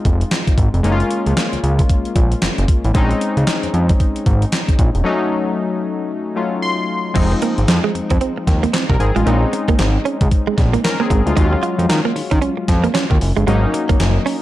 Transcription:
Already playing: synth keys G#3 C4 D#4 F4
0.05 analog synth bass F1, kick, closed hi-hat
0.21 closed hi-hat
0.31 snare, clap, closed hi-hat
0.47 kick, closed hi-hat
0.58 analog synth bass G#1, kick, closed hi-hat
0.74 analog synth bass F1, closed hi-hat
0.83 analog synth bass F#1, synth keys G#3 A#3 C#4 D#4, closed hi-hat
0.92 synth keys F4
1.00 closed hi-hat
1.11 closed hi-hat
1.26 analog synth bass C#2, closed hi-hat
1.37 snare, clap, closed hi-hat
1.53 analog synth bass C#2, closed hi-hat
1.63 analog synth bass C#2, closed hi-hat
1.79 kick, closed hi-hat
1.89 kick, closed hi-hat
2.05 closed hi-hat
2.16 analog synth bass A#1, kick, closed hi-hat
2.32 closed hi-hat
2.42 analog synth bass F#1, snare, clap, closed hi-hat
2.58 analog synth bass F#1, closed hi-hat
2.68 kick, closed hi-hat
2.84 analog synth bass A1, closed hi-hat
2.94 analog synth bass A#1, synth keys G#3 C4 C#4 D#4, kick, closed hi-hat
3.11 closed hi-hat
3.21 closed hi-hat
3.37 analog synth bass C#2, closed hi-hat
3.47 snare, clap, closed hi-hat
3.63 analog synth bass F2, closed hi-hat
3.74 analog synth bass F2, closed hi-hat
3.89 kick, closed hi-hat
4.00 kick, closed hi-hat
4.16 closed hi-hat
4.26 analog synth bass G#1, kick, closed hi-hat
4.42 closed hi-hat
4.52 snare, clap, closed hi-hat
4.69 kick, closed hi-hat
4.79 analog synth bass A#1, kick, closed hi-hat
4.95 analog synth bass E1, closed hi-hat
5.04 synth keys F#3 A3 C#4 D#4
6.36 synth keys F#3 A3 C#4 F4
6.62 synth keys C6
7.14 analog synth bass F1, synth keys F3 G#3 C4 D#4, clean electric guitar F3, kick, closed hi-hat, crash
7.32 muted clean electric guitar stroke
7.42 clean electric guitar A#3, closed hi-hat
7.58 analog synth bass G#1, closed hi-hat
7.68 analog synth bass F2, snare, clap, closed hi-hat
7.84 clean electric guitar G#3
7.95 analog synth bass F2, muted clean electric guitar stroke, closed hi-hat
8.10 analog synth bass F2, clean electric guitar C4, kick, closed hi-hat
8.21 clean electric guitar C4, closed hi-hat
8.38 muted clean electric guitar stroke
8.47 analog synth bass D#2, kick, snare, closed hi-hat
8.63 clean electric guitar A#3, closed hi-hat
8.73 clean electric guitar C4, snare, clap, closed hi-hat
8.89 analog synth bass C2, synth keys A#4, muted clean electric guitar stroke, kick
9.00 analog synth bass G#1, synth keys C4 G#4, closed hi-hat
9.16 analog synth bass A1, clean electric guitar G#3, synth keys G#3 F4, closed hi-hat
9.25 analog synth bass A#1, synth keys G#3 C4 C#4 D#4, clean electric guitar A#3, closed hi-hat
9.53 muted clean electric guitar stroke, closed hi-hat
9.68 analog synth bass G#1, clean electric guitar A#3, kick, closed hi-hat
9.79 analog synth bass G#1, snare, clap, closed hi-hat
10.05 clean electric guitar C#4, closed hi-hat
10.21 analog synth bass C#2, kick, closed hi-hat
10.31 kick, closed hi-hat
10.47 clean electric guitar G#3
10.58 analog synth bass A#1, muted clean electric guitar stroke, kick, snare, closed hi-hat
10.73 clean electric guitar A#3, closed hi-hat
10.84 synth keys C#4 A#4, muted clean electric guitar stroke, snare, clap, closed hi-hat
11.00 clean electric guitar A#3, synth keys C4 G#4
11.10 analog synth bass G#1, clean electric guitar G#3, kick, closed hi-hat
11.26 analog synth bass D2, synth keys G#3 F4, closed hi-hat
11.36 analog synth bass D#2, synth keys F#3 G#3 C#4 F4, clean electric guitar D#4, kick, closed hi-hat
11.53 muted clean electric guitar stroke
11.63 clean electric guitar F4, closed hi-hat
11.78 analog synth bass F2, closed hi-hat
11.89 analog synth bass D#3, snare, clap, closed hi-hat
12.05 clean electric guitar A#3
12.16 analog synth bass D#3, muted clean electric guitar stroke, open hi-hat
12.31 analog synth bass D#3, clean electric guitar C#4, kick, closed hi-hat
12.42 clean electric guitar C#4, closed hi-hat
12.57 muted clean electric guitar stroke
12.68 analog synth bass F2, kick, snare, closed hi-hat
12.84 clean electric guitar A#3, closed hi-hat
12.94 clean electric guitar C#4, snare, clap, closed hi-hat
13.10 analog synth bass D#2, muted clean electric guitar stroke, kick
13.21 analog synth bass F#1, open hi-hat
13.37 analog synth bass G1, clean electric guitar G#3, closed hi-hat
13.47 analog synth bass G#1, synth keys F#3 A#3 C#4 D#4, clean electric guitar G#3, closed hi-hat
13.74 muted clean electric guitar stroke, closed hi-hat
13.89 analog synth bass F#1, clean electric guitar A#3, kick, closed hi-hat
14.00 analog synth bass F#1, snare, clap, closed hi-hat
14.26 clean electric guitar C#4, open hi-hat

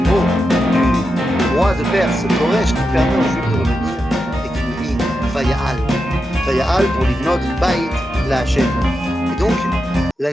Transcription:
Already playing: clean electric guitar F3 G#3
0.05 fingered electric bass F2, clean electric guitar F2 C5, overdriven electric guitar C3 D#3 A3 C4, kick, closed hi-hat
0.17 closed hi-hat
0.28 clean electric guitar C4, snare, closed hi-hat
0.39 fingered electric bass F2, closed hi-hat
0.50 fingered electric bass C2, overdriven electric guitar C3 D#3 A3 C4, clean electric guitar F3 C4 D#5, snare, closed hi-hat
0.61 clean electric guitar D#4, closed hi-hat
0.72 fingered electric bass A2, clean electric guitar C4 C5, closed hi-hat
0.83 kick, snare, closed hi-hat
0.94 clean electric guitar A4, closed hi-hat
1.05 fingered electric bass D#2, closed hi-hat
1.16 overdriven electric guitar C3 D#3 A3 C4, clean electric guitar C3 C4, closed hi-hat
1.27 fingered electric bass F2, clean electric guitar D#4, closed hi-hat
1.39 fingered electric bass C2, clean electric guitar C4 C5, snare, closed hi-hat
1.61 fingered electric bass A#1, clean electric guitar A#2 G#4, kick, closed hi-hat
1.74 closed hi-hat
1.84 overdriven electric guitar A#2 F3 G#3 D4, clean electric guitar G#3 A#4, closed hi-hat
1.96 closed hi-hat
2.07 clean electric guitar F3 D4, closed hi-hat
2.19 fingered electric bass A#1, closed hi-hat
2.29 fingered electric bass A#1, overdriven electric guitar A#2 F3 G#3 D4, clean electric guitar G#3 D5, snare, closed hi-hat
2.42 closed hi-hat
2.53 fingered electric bass A#1, clean electric guitar A#4, closed hi-hat
2.64 kick
2.74 fingered electric bass C2, clean electric guitar C3 G4, closed hi-hat
2.86 fingered electric bass C2, snare
2.97 overdriven electric guitar C3 G3 C4 D#4, clean electric guitar A#3, kick, snare, closed hi-hat
3.08 fingered electric bass G2, closed hi-hat
3.18 fingered electric bass A#1, clean electric guitar D#3 D#4 A#4, snare
3.42 clean electric guitar A#3 A#4, mid tom
3.54 floor tom
3.65 fingered electric bass D#2, clean electric guitar D#2 G4, kick, closed hi-hat
3.88 clean electric guitar A#3, closed hi-hat
3.99 kick, closed hi-hat
4.11 clean electric guitar D4 A#4, snare, closed hi-hat
4.32 clean electric guitar D#3 D#5, kick, open hi-hat
4.44 closed hi-hat
4.55 fingered electric bass D#2, clean electric guitar G4 D5, kick, closed hi-hat
4.66 closed hi-hat
4.77 fingered electric bass D#2, clean electric guitar A#2, closed hi-hat
4.88 kick, closed hi-hat
4.99 fingered electric bass D#2, clean electric guitar D4 C5, snare, closed hi-hat
5.11 closed hi-hat
5.22 fingered electric bass G2, clean electric guitar A#3 D5, kick, open hi-hat
5.44 fingered electric bass C#2, clean electric guitar C#3 F4 G#4, kick, closed hi-hat
5.56 closed hi-hat
5.66 closed hi-hat
5.77 kick, closed hi-hat
5.89 clean electric guitar D#4 C5, snare, closed hi-hat
6.00 closed hi-hat
6.11 clean electric guitar F3 D#5, kick, closed hi-hat
6.22 snare, closed hi-hat
6.33 fingered electric bass C#2, clean electric guitar F4 C#5, kick, closed hi-hat
6.45 closed hi-hat
6.56 fingered electric bass C#2, clean electric guitar G#2, closed hi-hat
6.67 kick, snare, closed hi-hat
6.79 fingered electric bass C#2, clean electric guitar D#4 C5, snare, closed hi-hat
7.01 fingered electric bass C2, clean electric guitar C3 G4 D5, kick, open hi-hat
7.12 closed hi-hat
7.23 fingered electric bass C2, clean electric guitar G#3 G4, closed hi-hat
7.38 clean electric guitar A#3
7.45 closed hi-hat
7.50 clean electric guitar D4
7.56 kick, closed hi-hat
7.67 clean electric guitar D#3 A#4, snare, closed hi-hat
7.91 clean electric guitar F4 D#5, kick, open hi-hat
8.02 closed hi-hat
8.14 fingered electric bass C2, clean electric guitar G2 D5, kick, closed hi-hat
8.24 closed hi-hat
8.36 fingered electric bass C2, clean electric guitar D4, closed hi-hat
8.47 kick, closed hi-hat
8.58 fingered electric bass C2, clean electric guitar A#3 C5, snare, closed hi-hat
8.70 closed hi-hat
8.81 fingered electric bass F2, clean electric guitar F2 G#4 D5, kick, open hi-hat
9.04 fingered electric bass F2, clean electric guitar G#4, closed hi-hat
9.09 clean electric guitar G#3
9.15 closed hi-hat
9.26 clean electric guitar D#4, closed hi-hat
9.38 kick, closed hi-hat
9.49 clean electric guitar F3 C5, snare, closed hi-hat
9.60 closed hi-hat
9.72 clean electric guitar G#4 D#5, kick, closed hi-hat
9.83 snare, closed hi-hat
9.94 fingered electric bass F2, clean electric guitar C3 D5, kick, closed hi-hat
10.05 closed hi-hat

